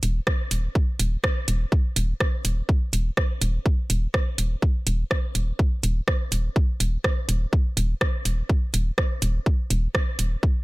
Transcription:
0.03 D#1, closed hi-hat
0.27 kick, cross-stick
0.51 D#1, closed hi-hat
0.75 kick
0.99 D#1, closed hi-hat
1.24 kick, cross-stick
1.48 D#1, closed hi-hat
1.72 kick
1.96 D#1, closed hi-hat
2.20 kick, cross-stick
2.45 D#1, closed hi-hat
2.69 kick
2.93 D#1, closed hi-hat
3.17 kick, cross-stick
3.41 D#1, closed hi-hat
3.66 kick
3.90 D#1, closed hi-hat
4.14 kick, cross-stick
4.38 D#1, closed hi-hat
4.62 kick
4.87 D#1, closed hi-hat
5.11 kick, cross-stick
5.35 D#1, closed hi-hat
5.59 kick
5.83 D#1, closed hi-hat
6.08 kick, cross-stick
6.32 D#1, closed hi-hat
6.56 kick
6.80 D#1, closed hi-hat
7.04 kick, cross-stick
7.29 D#1, closed hi-hat
7.53 kick
7.77 D#1, closed hi-hat
8.01 kick, cross-stick
8.25 D#1, closed hi-hat
8.49 kick
8.74 D#1, closed hi-hat
8.98 kick, cross-stick
9.22 D#1, closed hi-hat
9.46 kick
9.70 D#1, closed hi-hat
9.95 kick, cross-stick
10.19 D#1, closed hi-hat
10.43 kick

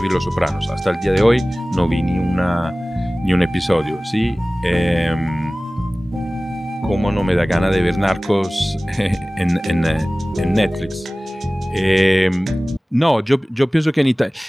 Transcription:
Already playing: G3 F4 G#4 B4 D#5 B5
0.10 F1, maracas
0.31 maracas
0.47 G1 G5, maracas
0.67 maracas
0.81 maracas
1.02 G1, maracas
1.17 C2 C3 A#3 D#4 D5, finger snap, maracas
1.38 maracas
1.52 maracas
1.56 A#5
1.73 A#1, maracas
1.87 C2 C3 A#3 D#4
1.91 C5 G5
2.62 F5
2.96 A#1
3.17 G5
4.22 C2
4.37 A#1 A#5
4.69 C2 C3 A#3 D#4
4.73 D5 G5
4.93 G5
5.28 A#5
5.43 C6
5.78 A#1
6.11 C3 A#3 D#4 C5 G5
6.82 C2 C3 A#3 E4 C#5
7.04 A#1
7.19 G1 A#5
7.51 G#1 G#3 D#4 G4 G5, maracas
7.56 A#4
7.63 C5
7.72 maracas
8.08 maracas
8.23 F5, finger snap, maracas
8.44 maracas
8.58 G1, maracas
8.78 G5, maracas
8.93 maracas
9.13 maracas
9.49 maracas
9.63 G#3 D#4 G4 C5, finger snap, maracas
9.85 G#1, maracas
9.96 A5, maracas
10.02 F1 A#5
10.20 maracas
10.33 G1 G3 F4 G#4 B4 G5, maracas
10.38 D#5
10.55 maracas
10.71 D#5
10.90 maracas
11.06 G#5, finger snap, maracas
11.27 maracas
11.41 F1, maracas
11.62 maracas
11.76 maracas
11.97 maracas
12.32 maracas
12.46 C2 C3 A#3 D#4 D5, finger snap, maracas
12.68 A#1, maracas

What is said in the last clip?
ver Los Sopranos. Hasta el día de hoy no vi ni, una, ni un episodio, ¿sí? Em, ¿Cómo no me da gana de ver Narcos en, en, eh, en Netflix? Eh, no, yo, pienso que en Italia...